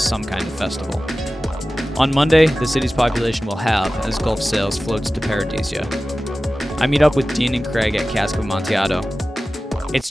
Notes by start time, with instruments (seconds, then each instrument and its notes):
Already playing: wobble bass F#1, ambient pad A3 C#4 F#4 E5
0.06 kick, closed hi-hat
0.14 shaker
0.23 wobble bass C#2, closed hi-hat, shaker
0.32 snare, closed hi-hat
0.40 snare, closed hi-hat
0.49 closed hi-hat, shaker
0.58 open hi-hat, shaker
0.66 snare
0.75 closed hi-hat
0.83 closed hi-hat, shaker
0.92 kick, closed hi-hat, shaker
1.09 wobble bass F#1, snare, closed hi-hat
1.18 synth stab A3 F#4 C#5, kick, shaker
1.27 snare, open hi-hat, shaker
1.44 wobble bass F#1, kick, closed hi-hat
1.52 shaker
1.61 wobble bass G#1, closed hi-hat, shaker
1.70 snare, closed hi-hat
1.78 snare, closed hi-hat
1.87 closed hi-hat
1.96 kick, open hi-hat, shaker
2.04 snare
2.13 wobble bass F#1, closed hi-hat
2.21 closed hi-hat, shaker
2.30 kick, closed hi-hat, shaker
2.39 snare
2.47 snare, closed hi-hat
2.56 synth stab A3 F#4 C#5, shaker
2.65 open hi-hat, shaker
2.73 synth stab A3 F#4 C#5
2.82 kick, closed hi-hat
2.90 shaker
2.99 wobble bass F#1, closed hi-hat, shaker
3.08 snare, closed hi-hat
3.16 wobble bass E1, snare, closed hi-hat
3.25 closed hi-hat, shaker
3.33 kick, snare, open hi-hat, shaker
3.42 snare
3.51 closed hi-hat, swell
3.59 closed hi-hat, shaker
3.68 kick, closed hi-hat, shaker
3.77 closed hi-hat
3.85 wobble bass F#1, snare, closed hi-hat
3.94 synth stab A3 F#4 C#5, kick, shaker
4.02 snare, open hi-hat, shaker
4.11 synth stab A3 F#4 C#5
4.20 wobble bass F#1, felt piano F#4, ambient pad G#4 C#5, kick, closed hi-hat
4.28 shaker
4.37 wobble bass G#1, felt piano C#5, closed hi-hat, shaker
4.46 snare, closed hi-hat
4.54 felt piano C#5, snare, closed hi-hat
4.63 closed hi-hat
4.71 felt piano F#4, kick, snare, open hi-hat, shaker
4.80 snare
4.89 wobble bass F#1, felt piano C#5, closed hi-hat
4.97 closed hi-hat, shaker
5.06 felt piano C#5, kick, closed hi-hat, shaker
5.14 snare
5.23 felt piano F#4, snare, closed hi-hat
5.32 synth stab A3 F#4 C#5, shaker
5.40 felt piano C#5, open hi-hat, shaker
5.49 synth stab A3 F#4 C#5
5.58 felt piano C#5, kick, closed hi-hat
5.66 shaker
5.75 wobble bass C#2, felt piano F#4, closed hi-hat, shaker
5.83 snare, closed hi-hat
5.92 felt piano C#5, snare, closed hi-hat
6.01 closed hi-hat, shaker
6.09 felt piano C#5, open hi-hat, shaker
6.18 snare
6.26 felt piano F#4, closed hi-hat
6.35 closed hi-hat, shaker
6.44 felt piano C#5, kick, closed hi-hat, shaker
6.61 wobble bass F#1, felt piano C#5, snare, closed hi-hat
6.70 synth stab A3 F#4 C#5, kick, shaker
6.78 felt piano F#4, snare, open hi-hat, shaker
6.95 wobble bass F#1, felt piano C#5, kick, closed hi-hat
7.04 shaker
7.13 wobble bass G#1, felt piano C#5, closed hi-hat, shaker
7.21 snare, closed hi-hat
7.30 felt piano F#4, snare, closed hi-hat
7.39 closed hi-hat
7.47 felt piano C#5, kick, snare, open hi-hat, shaker
7.56 snare
7.64 wobble bass F#1, felt piano C#5, closed hi-hat
7.73 closed hi-hat, shaker
7.82 felt piano F#4, kick, closed hi-hat, shaker
7.90 snare
7.99 felt piano C#5, snare, closed hi-hat
8.08 synth stab A3 F#4 C#5, shaker
8.16 felt piano C#5, open hi-hat, shaker
8.25 synth stab A3 F#4 C#5
8.33 felt piano F#4, kick, closed hi-hat
8.42 shaker
8.51 wobble bass F#2, felt piano C#5, closed hi-hat, shaker
8.59 snare, closed hi-hat
8.68 felt piano C#5, snare, closed hi-hat
8.77 closed hi-hat, shaker
8.85 wobble bass F#1, felt piano F#4, open hi-hat, shaker
8.94 snare
9.02 felt piano C#5, closed hi-hat
9.11 closed hi-hat, shaker
9.20 felt piano F#5, kick, closed hi-hat, shaker
9.37 felt piano F#4, snare, closed hi-hat
9.46 kick, shaker
9.54 felt piano A4, snare, open hi-hat, shaker
9.71 wobble bass F#1, ambient pad B4, felt piano C#5, kick, closed hi-hat
9.80 shaker
9.89 wobble bass G#1, felt piano F#4, closed hi-hat, shaker
9.97 snare, closed hi-hat